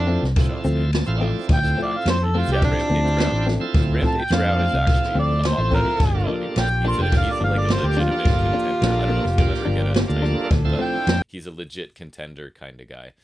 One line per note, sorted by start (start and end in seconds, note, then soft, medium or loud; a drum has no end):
0.00 0.16 F2 loud
0.00 0.24 C4 medium
0.00 0.35 D4 loud
0.00 0.24 E4 medium
0.00 0.24 F4 medium
0.00 0.25 A4 medium
0.07 0.26 F3 medium
0.07 0.26 A3 medium
0.07 0.25 C4 medium
0.23 0.47 C2 loud
0.23 snare soft
0.36 0.91 C4 medium
0.36 0.91 E4 medium
0.36 0.91 F4 medium
0.36 0.91 A4 medium
0.36 kick loud
0.36 ride bell medium
0.65 1.01 D2 medium
0.65 0.83 F3 medium
0.65 0.83 A3 medium
0.65 0.82 C4 medium
0.92 1.06 A5 medium
0.92 snare medium
0.92 ride bell medium
1.06 1.31 A1 medium
1.06 1.50 C4 medium
1.06 1.50 E4 medium
1.06 1.51 F4 medium
1.06 1.51 A4 loud
1.06 1.20 F5 medium
1.21 1.39 F3 medium
1.21 1.39 A3 medium
1.21 1.38 C4 medium
1.21 1.47 D5 medium
1.36 muted fingered electric bass stroke soft
1.49 1.73 D2 loud
1.49 kick loud
1.49 ride bell medium
1.54 1.79 G5 loud
1.63 2.18 C4 medium
1.63 2.18 E4 medium
1.63 2.18 F4 medium
1.63 2.19 A4 medium
1.78 1.96 F3 medium
1.78 1.95 A3 medium
1.78 1.95 C4 medium
1.83 1.98 D5 medium
1.96 2.07 F5 medium
2.05 2.42 F2 loud
2.05 snare loud
2.05 ride bell medium
2.10 2.25 C5 medium
2.24 2.39 A4 medium
2.34 2.52 F3 medium
2.34 2.52 A3 medium
2.34 2.88 C4 medium
2.34 2.51 C4 medium
2.34 2.89 E4 medium
2.34 2.89 F4 medium
2.34 2.49 F4 medium
2.34 2.89 G4 medium
2.47 2.72 C2 loud
2.52 2.63 G4 medium
2.62 3.72 D4 loud
2.62 kick loud
2.62 ride bell medium
2.78 snare soft
2.90 3.26 D2 loud
2.90 3.08 F3 medium
2.90 3.08 A3 medium
2.90 3.07 C4 medium
3.04 3.48 C4 medium
3.04 3.48 E4 medium
3.04 3.48 F4 medium
3.04 3.48 G4 medium
3.18 snare loud
3.18 ride bell medium
3.32 3.56 A1 medium
3.47 3.65 F3 medium
3.47 3.64 A3 medium
3.47 3.64 C4 medium
3.47 snare soft
3.60 4.15 C4 loud
3.60 4.15 E4 medium
3.60 4.15 F4 medium
3.60 4.16 A4 loud
3.60 muted fingered electric bass stroke soft
3.74 3.98 D2 loud
3.74 kick loud
3.74 ride bell medium
4.02 4.21 F3 medium
4.02 4.20 A3 medium
4.02 4.20 C4 medium
4.02 kick medium
4.07 4.22 A5 medium
4.21 4.36 G5 medium
4.30 4.67 F2 loud
4.30 4.75 C4 medium
4.30 4.75 D4 medium
4.30 4.75 F4 medium
4.30 4.75 A4 medium
4.30 snare loud
4.30 ride bell medium
4.35 5.15 F5 loud
4.58 4.77 F3 medium
4.58 4.76 A3 medium
4.58 4.76 C4 medium
4.73 4.97 C2 medium
4.87 5.42 C4 medium
4.87 5.42 E4 medium
4.87 5.42 F4 medium
4.87 5.42 A4 medium
4.87 kick loud
4.87 ride bell medium
5.03 snare soft
5.15 5.52 D2 medium
5.15 5.33 F3 medium
5.15 5.33 A3 medium
5.15 5.33 C4 medium
5.15 5.48 D5 medium
5.43 5.72 C5 medium
5.43 snare loud
5.43 ride bell medium
5.57 5.82 A1 medium
5.57 5.99 C4 medium
5.57 6.00 E4 medium
5.57 6.00 F4 medium
5.57 6.00 A4 medium
5.71 5.90 F3 medium
5.71 5.89 A3 medium
5.71 5.89 C4 medium
5.71 6.28 A#4 loud
5.71 kick medium
5.87 muted fingered electric bass stroke soft
5.99 6.24 G1 medium
5.99 10.46 A#3 medium
5.99 10.46 F4 medium
5.99 10.46 G4 medium
5.99 kick loud
5.99 ride bell medium
6.14 6.69 A#3 medium
6.14 6.69 D4 medium
6.14 6.69 F4 medium
6.14 6.69 A4 medium
6.27 6.46 F3 medium
6.27 6.45 A#3 medium
6.27 6.45 D4 medium
6.56 6.93 A#1 medium
6.56 snare loud
6.56 ride bell medium
6.60 6.85 G5 loud
6.84 7.02 F3 medium
6.84 7.39 A#3 medium
6.84 7.02 A#3 medium
6.84 7.39 D4 medium
6.84 7.02 D4 medium
6.84 7.39 F4 medium
6.84 7.40 A4 medium
6.84 7.00 C6 medium
6.99 7.23 F1 medium
6.99 7.13 G5 medium
7.12 kick loud
7.12 ride bell medium
7.17 7.33 F5 loud
7.32 7.42 D5 medium
7.40 7.77 G1 medium
7.40 7.59 F3 medium
7.40 7.58 A#3 medium
7.40 7.58 D4 medium
7.40 7.61 F5 medium
7.55 7.98 A#3 medium
7.55 7.98 D4 medium
7.55 7.99 F4 medium
7.55 7.99 A4 medium
7.59 7.74 D5 medium
7.69 snare loud
7.69 ride bell medium
7.73 7.88 C5 medium
7.83 8.07 D2 medium
7.83 8.02 G4 medium
7.97 8.15 F3 medium
7.97 8.15 A#3 medium
7.97 8.14 D4 medium
7.97 9.64 F4 medium
7.97 snare soft
8.11 8.66 A#3 medium
8.11 8.66 D4 medium
8.11 8.66 F4 medium
8.11 8.66 A4 medium
8.11 muted fingered electric bass stroke soft
8.25 8.49 G1 loud
8.25 kick loud
8.25 ride bell medium
8.53 8.71 F3 medium
8.53 8.71 A#3 medium
8.53 8.71 D4 medium
8.81 9.18 A#1 loud
8.81 9.25 A#3 medium
8.81 9.25 D4 medium
8.81 9.26 F4 medium
8.81 9.26 A4 loud
8.81 snare loud
8.81 ride bell medium
9.09 9.28 F3 medium
9.09 9.27 A#3 medium
9.09 9.27 D4 medium
9.25 9.48 F1 loud
9.25 snare soft
9.38 9.93 A#3 medium
9.38 9.93 D4 medium
9.38 9.93 F4 medium
9.38 9.93 G4 medium
9.38 kick loud
9.38 ride bell medium
9.54 snare soft
9.65 10.03 G1 loud
9.65 9.84 F3 medium
9.65 9.83 A#3 medium
9.65 9.83 D4 medium
9.94 snare loud
9.94 ride bell medium
10.08 10.33 D2 medium
10.08 10.50 A#3 medium
10.08 10.50 D4 medium
10.08 10.50 F4 medium
10.08 10.51 A4 loud
10.22 10.41 F3 medium
10.22 10.40 A#3 medium
10.22 10.40 D4 medium
10.22 snare soft
10.37 muted fingered electric bass stroke soft
10.50 10.74 D2 medium
10.50 11.22 D4 medium
10.50 11.22 A4 loud
10.50 kick loud
10.50 ride bell medium
10.65 11.19 C4 medium
10.65 11.19 E4 medium
10.65 11.20 F4 medium
10.65 11.20 A4 medium
10.79 10.97 F3 medium
10.79 10.96 A3 medium
10.79 10.96 C4 medium
10.79 11.22 G5 loud
11.07 11.22 F2 loud
11.07 snare loud
11.07 ride bell medium